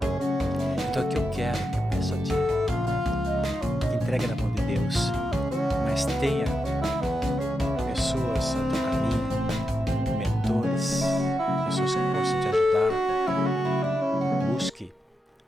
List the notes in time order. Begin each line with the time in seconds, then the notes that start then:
0.01 F#1 C#3 F#3 A3 C#4 G#4, kick, closed hi-hat
0.19 C#3 F#3 A3 C#4 F#4, closed hi-hat
0.40 F#1 C#3 F#3 A3 B3, kick, snare, closed hi-hat
0.59 E4, snare, closed hi-hat
0.76 B3 F#4, snare, closed hi-hat
0.95 C#3 F#3 A3 C#4, closed hi-hat
1.16 F#1 E4, kick, closed hi-hat
1.35 C#3 F#3 A3 C#4 F#4, closed hi-hat
1.54 F#4, snare, closed hi-hat
1.73 A1, kick, closed hi-hat
1.91 F#1 C#3 F#3 A3 C#4, kick, closed hi-hat
2.11 A4, closed hi-hat
2.30 F#1 F#4 A4, kick, snare, closed hi-hat
2.49 G#1 E4, kick, closed hi-hat
2.68 A#1 C#3 F3 A#3 C#4 F4, kick, closed hi-hat
2.87 C#3 F3 A#3 C#4 F4, closed hi-hat
3.05 C#2 C#3 F3 A#3 C#4, kick, closed hi-hat
3.24 D#4, closed hi-hat
3.44 D#4 F4, snare, closed hi-hat
3.62 A#1 C#3 F3 A#3 C#4, kick, closed hi-hat
3.81 A#1 D#4, kick, closed hi-hat
4.00 A#1 C#3 F3 A#3 C#4, closed hi-hat
4.19 F4, snare, closed hi-hat
4.38 A#1, kick, closed hi-hat
4.57 A#1 C#3 F3 A#3 C#4, kick, closed hi-hat
4.76 A#1 C#4, kick, closed hi-hat
4.94 A#1 A#3 F4, kick, snare, closed hi-hat
5.14 C2, kick, closed hi-hat
5.32 C#2 C#3 E3 G#3 C#4 G#4, kick, closed hi-hat
5.51 C#3 E3 G#3 C#4 E4 F#4, closed hi-hat
5.70 C#2 C#3 E3 G#3 C#4, kick, closed hi-hat
5.89 E4, closed hi-hat
6.08 B3 F#4, snare, closed hi-hat
6.26 C#3 E3 G#3 A3 C#4, closed hi-hat
6.45 C#2 B3 E4, kick, closed hi-hat
6.64 C#3 E3 G#3 C#4 F#4, snare, closed hi-hat
6.81 E4, snare, closed hi-hat
7.01 E2 B3, kick, snare, closed hi-hat
7.22 C#2 C#3 E3 G#3 C#4, kick, snare, closed hi-hat
7.39 C#4 G#4, closed hi-hat
7.58 C#2 C#4 E4, kick, snare, closed hi-hat
7.76 B1 B3 D4, kick, closed hi-hat
7.94 A1 C3 E3 A3 C4 E4, kick, closed hi-hat
8.17 C3 E3 A3 C4 E4, closed hi-hat
8.35 C2 C3 E3 A3 C4, kick, closed hi-hat
8.55 D4, closed hi-hat
8.73 E4, snare, closed hi-hat
8.92 A1 C3 E3 A3 C4, kick, snare, closed hi-hat
9.11 A1 D4, kick, snare, closed hi-hat
9.30 A1 C3 E3 A3 C4, closed hi-hat
9.49 E4, snare, closed hi-hat
9.68 A1 C5, kick, closed hi-hat
9.87 A1 C3 E3 A3 C4 E5, kick, snare, closed hi-hat
10.06 A1 C4, kick, closed hi-hat
10.24 A1 B3 A5, kick, closed hi-hat
10.44 A2, kick, closed hi-hat
10.63 C#3 F#3 A3 C#4
10.72 C#3 F#3 A3 C#4
10.92 C#3 F#3 A3 C#4
11.01 C#4 E4
11.20 F#4
11.39 E4
11.48 C#3 F#3 A3 C#4
11.58 E4
11.67 C#3 F#3 A3 C#4
11.76 F#4
11.95 C#3 F#3 A3 B3 C#4
12.13 F#4
12.33 B3
12.52 C#4 A4
12.90 D4 F#4
13.08 C#4
13.27 C#3 F#3 A3 C#4 E4
13.37 C#3 F#3 A3 C#4
13.46 F#4
13.56 C#3 F#3 A3 C#4
13.65 E4
13.83 D4 E4
14.02 C#4
14.12 C#3 F#3 A3 E4
14.21 F#4
14.31 C#3 F#3 A3 B3
14.40 C#4
14.59 F#3 A3 C#4 D4